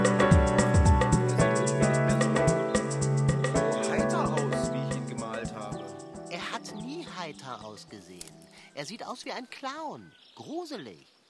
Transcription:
0.00 1.36 B2 medium
0.00 0.19 G3 medium
0.00 1.36 G3 medium
0.00 0.20 D4 medium
0.00 0.20 F#4 medium
0.00 1.36 F#4 medium
0.00 0.21 A4 medium
0.00 1.40 B4 loud
0.00 0.22 C#5 loud
0.05 cross-stick medium
0.05 shaker medium
0.19 1.05 G3 medium
0.19 1.06 D4 medium
0.19 1.06 F#4 medium
0.19 1.06 A4 medium
0.19 1.07 C#5 medium
0.19 cross-stick medium
0.19 shaker soft
0.31 kick loud
0.31 low conga medium
0.31 shaker medium
0.47 shaker medium
0.58 cross-stick medium
0.58 high conga medium
0.58 shaker loud
0.74 kick medium
0.74 shaker medium
0.86 1.36 A5 medium
0.86 kick loud
0.86 high conga soft
0.86 shaker medium
1.01 cross-stick medium
1.01 shaker soft
1.12 high conga medium
1.12 low conga medium
1.12 shaker medium
1.29 shaker soft
1.38 5.68 C#3 medium
1.38 1.72 A3 medium
1.38 3.54 A3 medium
1.38 1.73 E4 medium
1.38 1.73 G4 medium
1.38 5.68 G4 medium
1.38 1.73 B4 medium
1.38 1.74 C#5 loud
1.38 low conga medium
1.38 shaker medium
1.56 shaker medium
1.67 shaker medium
1.81 2.23 A3 medium
1.81 2.23 E4 medium
1.81 2.24 G4 medium
1.81 2.24 B4 medium
1.81 1.88 D#5 medium
1.81 high conga medium
1.81 shaker medium
1.90 2.28 E5 medium
1.90 shaker medium
2.09 high conga medium
2.09 shaker soft
2.21 cross-stick medium
2.21 shaker medium
2.35 3.21 A3 medium
2.35 3.22 E4 medium
2.35 3.22 G4 medium
2.35 3.22 B4 medium
2.35 3.23 E5 loud
2.35 cross-stick medium
2.35 shaker soft
2.47 low conga medium
2.47 shaker medium
2.75 cross-stick medium
2.75 high conga medium
2.75 shaker loud
2.91 shaker medium
3.02 high conga soft
3.02 shaker medium
3.17 shaker soft
3.29 cross-stick medium
3.29 high conga medium
3.29 low conga medium
3.29 shaker medium
3.44 cross-stick loud
3.44 shaker medium
3.54 3.88 A3 medium
3.54 5.70 B3 medium
3.54 3.89 E4 medium
3.54 3.89 G4 medium
3.54 3.89 B4 medium
3.54 3.90 C#5 medium
3.54 low conga medium
3.54 shaker medium
3.72 shaker soft
3.83 shaker medium
3.97 4.39 A3 medium
3.97 4.40 E4 medium
3.97 4.40 G4 medium
3.97 4.40 B4 medium
3.97 4.41 C#5 medium
3.97 high conga medium
3.97 shaker medium
4.10 shaker medium
4.25 high conga medium
4.25 shaker soft
4.37 cross-stick medium
4.37 shaker medium
4.51 5.38 A3 medium
4.51 5.38 E4 medium
4.51 5.38 G4 medium
4.51 5.39 B4 medium
4.51 5.19 E5 medium
4.51 cross-stick medium
4.51 shaker soft
4.63 low conga medium
4.63 shaker medium
4.91 cross-stick medium
4.91 high conga medium
4.91 shaker loud
5.07 shaker medium
5.18 5.33 C#5 medium
5.18 high conga soft
5.18 shaker medium
5.34 5.44 E5 medium
5.34 cross-stick medium
5.34 shaker soft
5.45 5.60 F#5 medium
5.45 high conga medium
5.45 low conga medium
5.45 shaker medium
5.61 5.86 G5 medium
5.61 shaker soft
5.71 6.05 E3 medium
5.71 10.00 E3 medium
5.71 10.00 G3 medium
5.71 10.00 D4 medium
5.71 6.05 E4 medium
5.71 6.05 F#4 medium
5.71 6.06 G4 medium
5.71 6.06 D5 loud
5.71 10.00 F#5 medium
5.71 low conga medium
5.71 shaker medium
5.88 shaker soft
5.99 shaker medium
6.13 6.56 E3 medium
6.13 6.56 E4 medium
6.13 6.56 F#4 medium
6.13 6.57 G4 medium
6.13 6.57 D5 medium
6.13 high conga medium
6.13 shaker medium
6.26 shaker medium
6.42 high conga medium
6.42 shaker soft
6.53 cross-stick loud
6.53 shaker medium
6.67 7.54 E3 medium
6.67 7.54 E4 medium
6.67 7.54 F#4 medium
6.67 7.55 G4 medium
6.67 7.55 A4 medium
6.67 cross-stick medium
6.67 shaker soft
6.80 low conga medium
6.80 shaker medium
7.07 cross-stick medium
7.07 high conga medium
7.07 shaker loud
7.23 shaker medium
7.34 high conga soft
7.34 shaker medium
7.50 shaker soft
7.61 cross-stick medium
7.61 high conga medium
7.61 low conga medium
7.61 shaker medium
7.77 cross-stick loud
7.77 shaker soft
7.87 8.21 E3 medium
7.87 8.21 E4 medium
7.87 8.22 F#4 medium
7.87 8.22 G4 medium
7.87 8.22 D5 medium
7.87 low conga medium
7.87 shaker medium
8.04 shaker soft
8.16 shaker medium
8.30 8.72 E3 medium
8.30 8.72 E4 medium
8.30 8.72 F#4 medium
8.30 8.73 G4 medium
8.30 8.73 E5 medium
8.30 high conga medium
8.30 shaker medium
8.42 shaker medium
8.58 high conga medium
8.58 shaker soft
8.70 shaker medium
8.84 9.70 E3 medium
8.84 9.70 E4 medium
8.84 9.71 F#4 medium
8.84 9.71 G4 medium
8.84 9.71 E5 medium
8.84 shaker soft
8.96 snare medium
8.96 low conga medium
8.96 shaker medium
9.12 snare soft
9.12 shaker soft
9.23 9.49 D5 medium
9.23 snare medium
9.23 high conga medium
9.23 shaker loud
9.39 snare medium
9.39 shaker medium
9.50 9.76 F#5 medium
9.50 snare medium
9.50 shaker medium
9.66 snare medium
9.66 shaker soft
9.77 10.03 A5 medium
9.77 snare medium
9.77 high conga medium
9.77 low conga medium
9.77 shaker medium
9.93 snare medium
9.93 shaker medium

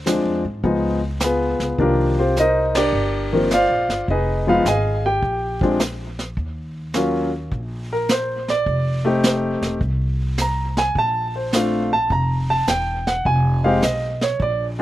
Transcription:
0.00 0.21 D2 medium
0.06 0.41 F3 soft
0.06 0.41 G#3 soft
0.06 0.41 C4 soft
0.06 0.42 D4 medium
0.06 snare medium
0.06 hi-hat pedal medium
0.25 0.43 F2 soft
0.45 0.62 G#2 medium
0.64 1.56 C#2 medium
0.64 0.99 F3 medium
0.64 0.99 G#3 medium
0.64 0.99 B3 soft
0.64 0.99 D#4 medium
0.64 brush sweep medium
0.64 kick soft
1.20 1.76 B3 medium
1.20 1.76 G#4 medium
1.20 1.76 B4 medium
1.20 snare medium
1.20 hi-hat pedal medium
1.24 1.76 F4 medium
1.60 1.77 C#2 medium
1.60 snare soft
1.79 2.89 C2 medium
1.79 2.13 D#3 soft
1.79 2.13 F3 soft
1.79 2.14 A#3 medium
1.79 2.14 D4 medium
1.79 2.18 F4 medium
1.79 2.18 G4 medium
1.79 2.17 A#4 medium
1.79 brush sweep soft
1.79 kick soft
2.19 2.36 C4 medium
2.19 2.36 F4 medium
2.19 2.36 G4 medium
2.19 2.36 C5 medium
2.36 2.76 D#4 medium
2.36 2.75 D#5 medium
2.36 snare soft
2.36 hi-hat pedal soft
2.40 2.76 A#4 medium
2.40 2.76 C5 medium
2.75 3.48 D4 medium
2.75 3.48 G4 medium
2.75 3.48 A#4 medium
2.75 3.48 D5 medium
2.75 snare medium
2.75 ride medium
2.92 3.65 G1 medium
2.92 brush sweep soft
3.33 3.49 D#3 medium
3.33 3.49 F3 medium
3.33 3.49 A#3 medium
3.33 3.49 C4 medium
3.51 4.05 F4 medium
3.51 4.06 C5 medium
3.51 4.06 D5 medium
3.51 4.05 F5 medium
3.51 snare medium
3.51 hi-hat pedal medium
3.69 3.87 A#1 medium
3.89 4.06 G1 medium
3.89 snare soft
4.08 4.61 F1 medium
4.08 4.47 D#4 medium
4.08 4.47 G#4 medium
4.08 4.47 B4 medium
4.08 4.47 D#5 medium
4.08 brush sweep soft
4.08 kick soft
4.47 4.63 F3 medium
4.47 4.64 G#3 medium
4.47 4.64 B3 medium
4.47 4.64 D#4 medium
4.47 4.66 F4 medium
4.47 4.66 G#4 medium
4.47 4.66 B4 medium
4.47 4.66 F5 medium
4.65 5.18 G#1 medium
4.65 5.04 G#4 medium
4.65 5.04 D#5 medium
4.65 5.04 F5 medium
4.65 5.04 G#5 medium
4.65 snare soft
4.65 hi-hat pedal soft
5.06 5.77 G4 medium
5.06 5.77 G5 medium
5.22 6.33 A#1 medium
5.22 brush sweep soft
5.22 kick soft
5.61 5.78 F3 medium
5.61 5.78 G#3 medium
5.61 5.78 C4 medium
5.61 5.79 D4 medium
5.61 kick soft
5.80 snare medium
5.80 hi-hat pedal soft
6.19 snare soft
6.37 7.48 D#2 medium
6.37 brush sweep soft
6.37 kick soft
6.93 7.29 F#3 medium
6.93 7.30 A#3 medium
6.93 7.30 C#4 medium
6.93 7.30 F4 medium
6.93 snare soft
6.93 hi-hat pedal soft
7.51 8.62 A#1 medium
7.51 brush sweep soft
7.51 kick soft
7.93 8.09 A#4 medium
8.09 8.48 C5 medium
8.09 snare medium
8.09 hi-hat pedal medium
8.48 9.02 D5 medium
8.48 snare soft
8.66 9.58 F1 medium
8.66 brush sweep soft
8.66 kick soft
9.05 9.77 A3 medium
9.05 9.77 C4 medium
9.05 9.77 D#4 medium
9.05 9.78 G4 medium
9.23 snare medium
9.23 hi-hat pedal soft
9.61 9.79 E1 medium
9.61 snare soft
9.81 10.92 C2 medium
9.81 brush sweep soft
9.81 kick soft
10.38 snare soft
10.38 hi-hat pedal soft
10.42 10.78 A#5 medium
10.77 10.96 G#5 medium
10.77 snare soft
10.95 12.06 A#1 medium
10.95 11.35 A5 medium
10.95 brush sweep soft
10.95 kick soft
11.36 11.53 C5 medium
11.52 11.89 A3 medium
11.52 11.88 C4 medium
11.52 11.89 D4 medium
11.52 11.89 F4 medium
11.52 11.92 F5 medium
11.52 snare soft
11.52 hi-hat pedal medium
11.93 12.10 A5 medium
12.10 12.64 F1 medium
12.10 12.49 A#5 medium
12.10 brush sweep soft
12.10 kick soft
12.50 12.68 A5 medium
12.67 13.21 E1 medium
12.67 13.06 G5 medium
12.67 snare medium
12.67 hi-hat pedal soft
13.07 13.25 F#5 medium
13.07 snare soft
13.25 13.79 F1 medium
13.25 13.63 G#5 medium
13.25 brush sweep soft
13.25 kick soft
13.64 13.81 G#3 medium
13.64 13.81 C4 medium
13.64 13.81 D#4 medium
13.64 13.81 G4 medium
13.64 13.82 F5 medium
13.82 14.36 B1 medium
13.82 14.21 D#5 medium
13.82 snare soft
13.82 hi-hat pedal medium
14.21 14.40 C#5 medium
14.21 snare soft
14.39 14.82 A#1 medium
14.39 14.65 D5 medium
14.39 brush sweep soft
14.39 kick soft

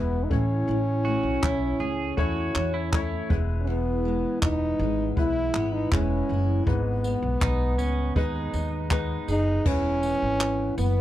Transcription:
0.00 0.24 E1 medium
0.00 0.31 E2 medium
0.00 0.33 G#3 medium
0.00 0.39 G#3 medium
0.00 0.25 B3 medium
0.00 0.33 B3 medium
0.00 0.38 B3 medium
0.00 0.31 E4 medium
0.00 2.18 E4 medium
0.00 0.33 B4 medium
0.24 0.32 D#4 medium
0.29 0.62 A1 medium
0.29 0.67 A2 medium
0.29 1.69 A3 medium
0.29 3.30 C#4 loud
0.29 1.70 C#4 medium
0.29 1.70 E4 medium
0.29 1.70 C#5 medium
0.29 kick loud
0.68 1.14 A1 medium
0.68 3.30 A2 medium
1.05 1.79 A3 medium
1.05 1.44 F#4 medium
1.23 1.39 B1 medium
1.42 1.74 B1 medium
1.42 2.54 C#4 medium
1.42 1.81 E4 medium
1.42 kick loud
1.42 clap loud
1.80 2.11 C#2 medium
1.80 2.92 A3 soft
1.80 2.17 G#4 medium
2.17 2.49 E2 medium
2.17 2.87 A3 medium
2.17 2.87 C#4 medium
2.17 5.17 E4 medium
2.17 2.88 E4 medium
2.17 2.75 F#4 medium
2.17 2.88 C#5 medium
2.17 kick loud
2.55 3.17 E2 medium
2.55 3.38 C#4 medium
2.55 clap medium
2.74 2.91 E4 medium
2.92 3.30 A3 medium
2.92 3.38 A3 medium
2.92 3.30 C#4 medium
2.92 3.38 E4 medium
2.92 3.29 E4 medium
2.92 3.31 C#5 medium
2.92 kick loud
2.92 clap loud
3.29 4.22 E1 medium
3.29 3.66 E2 medium
3.29 4.69 G#3 medium
3.29 4.69 B3 medium
3.29 4.69 E4 medium
3.29 4.70 B4 medium
3.29 kick loud
3.61 3.69 C#4 medium
3.67 6.67 E2 medium
3.67 4.41 B3 medium
4.05 4.80 G#3 medium
4.42 4.73 E1 medium
4.42 5.54 B3 medium
4.42 5.13 D#4 loud
4.42 kick loud
4.42 clap loud
4.79 5.10 G#1 medium
4.79 5.92 G#3 medium
5.16 5.48 B1 medium
5.16 5.86 G#3 medium
5.16 5.86 B3 medium
5.16 5.87 E4 medium
5.16 6.29 E4 medium
5.16 5.75 E4 loud
5.16 5.87 B4 medium
5.16 kick medium
5.54 5.85 G#1 medium
5.54 7.04 B3 medium
5.54 clap medium
5.74 5.92 D#4 medium
5.91 6.23 E1 medium
5.91 6.61 G#3 medium
5.91 7.04 G#3 medium
5.91 6.61 B3 medium
5.91 6.63 C#4 medium
5.91 6.62 E4 medium
5.91 6.62 B4 medium
5.91 kick loud
5.91 clap loud
6.29 6.60 F#1 medium
6.29 6.75 E4 medium
6.66 7.13 G#1 loud
6.66 9.65 G#2 medium
6.66 8.05 G#3 medium
6.66 8.06 B3 medium
6.66 8.87 B3 medium
6.66 8.06 D#4 medium
6.66 8.06 B4 medium
6.66 kick loud
7.04 7.79 B3 medium
7.04 tambourine medium
7.22 7.38 B1 medium
7.41 7.78 B1 medium
7.41 8.53 D#4 medium
7.41 7.78 D#4 loud
7.41 kick loud
7.41 clap loud
7.78 8.09 C#2 medium
7.78 8.91 B3 medium
7.78 8.16 C#4 medium
7.78 tambourine medium
8.15 8.47 D#2 medium
8.15 8.85 G#3 medium
8.15 8.86 B3 medium
8.15 8.90 D#4 medium
8.15 8.86 D#4 medium
8.15 9.28 G#4 medium
8.15 8.86 B4 medium
8.15 kick loud
8.53 9.15 D#2 medium
8.53 9.73 D#4 medium
8.53 tambourine medium
8.91 9.60 G#3 medium
8.91 10.03 B3 medium
8.91 9.61 B3 medium
8.91 9.62 D#4 medium
8.91 9.61 D#4 medium
8.91 9.61 B4 medium
8.91 kick loud
8.91 clap loud
9.28 9.59 F#1 medium
9.28 9.69 D#4 loud
9.28 9.66 G#4 medium
9.28 tambourine medium
9.65 10.12 E1 medium
9.65 11.01 E2 medium
9.65 11.01 G#3 medium
9.65 11.01 B3 medium
9.65 10.78 C#4 loud
9.65 11.01 E4 medium
9.65 11.01 B4 medium
9.65 kick loud
9.65 crash medium
10.03 10.77 B3 medium
10.03 tambourine medium
10.22 10.68 G#1 medium
10.41 clap loud
10.78 11.01 F#1 medium
10.78 11.01 B3 medium
10.78 11.01 B3 loud
10.78 tambourine medium

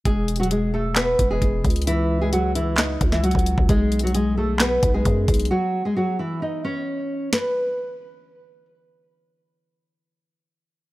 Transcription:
0.05 1.15 E1 loud
0.05 0.38 G#3 medium
0.05 0.38 G#4 loud
0.05 kick loud
0.05 closed hi-hat medium
0.28 closed hi-hat medium
0.36 0.49 F#4 medium
0.36 closed hi-hat medium
0.40 0.50 F#3 medium
0.40 closed hi-hat medium
0.51 0.71 G#3 medium
0.51 0.71 G#4 medium
0.51 closed hi-hat medium
0.74 0.94 A3 medium
0.74 0.93 A4 medium
0.96 1.29 B3 medium
0.96 1.28 B4 medium
0.96 snare loud
0.96 clap loud
0.96 closed hi-hat medium
1.19 1.41 E1 loud
1.19 kick loud
1.19 closed hi-hat medium
1.31 1.84 G#3 medium
1.31 1.84 G#4 medium
1.42 1.64 E1 loud
1.42 kick medium
1.42 closed hi-hat medium
1.65 2.97 C#2 loud
1.65 kick loud
1.65 closed hi-hat medium
1.70 closed hi-hat medium
1.76 closed hi-hat medium
1.82 closed hi-hat medium
1.87 2.20 E3 medium
1.87 2.19 E4 loud
1.87 closed hi-hat medium
2.21 2.32 G#3 medium
2.21 2.31 G#4 medium
2.33 2.53 F#3 medium
2.33 2.53 F#4 medium
2.33 closed hi-hat medium
2.55 2.76 E3 medium
2.55 2.75 E4 medium
2.55 closed hi-hat medium
2.78 3.10 D#4 medium
2.78 3.11 D#5 medium
2.78 snare loud
2.78 clap loud
2.78 closed hi-hat medium
3.01 3.34 C#2 loud
3.01 kick loud
3.01 closed hi-hat medium
3.12 3.23 E3 medium
3.12 3.22 E4 medium
3.12 snare medium
3.23 3.67 F#3 medium
3.23 3.66 F#4 medium
3.23 closed hi-hat medium
3.31 3.57 C#2 loud
3.31 kick loud
3.31 closed hi-hat medium
3.39 closed hi-hat medium
3.46 closed hi-hat medium
3.58 3.69 C#2 loud
3.58 kick loud
3.69 4.79 B1 loud
3.69 4.02 G#3 medium
3.69 4.01 G#4 loud
3.69 kick loud
3.69 closed hi-hat medium
3.92 closed hi-hat medium
3.99 4.13 F#4 medium
3.99 closed hi-hat medium
4.04 4.14 F#3 medium
4.04 closed hi-hat medium
4.15 4.35 G#3 medium
4.15 4.34 G#4 medium
4.15 closed hi-hat medium
4.37 4.58 A3 medium
4.37 4.57 A4 medium
4.59 4.93 B3 medium
4.59 4.92 B4 medium
4.59 snare loud
4.59 clap loud
4.59 closed hi-hat medium
4.83 5.05 B1 loud
4.83 kick loud
4.83 closed hi-hat medium
4.94 5.48 G#3 medium
4.94 5.48 G#4 medium
5.05 5.27 F#2 loud
5.05 kick medium
5.05 closed hi-hat medium
5.28 5.50 B1 loud
5.28 kick loud
5.28 closed hi-hat medium
5.34 closed hi-hat medium
5.40 closed hi-hat medium
5.45 closed hi-hat medium
5.51 5.83 F#3 medium
5.51 5.83 F#4 loud
5.85 5.95 G#3 medium
5.85 5.95 G#4 medium
5.97 6.17 F#3 medium
5.97 6.16 F#4 medium
6.19 6.39 E3 medium
6.19 6.39 E4 medium
6.42 6.62 D#4 medium
6.42 6.62 D#5 medium
6.65 7.29 C#4 medium
6.65 7.29 C#5 medium
7.33 8.65 B4 medium
7.33 snare loud

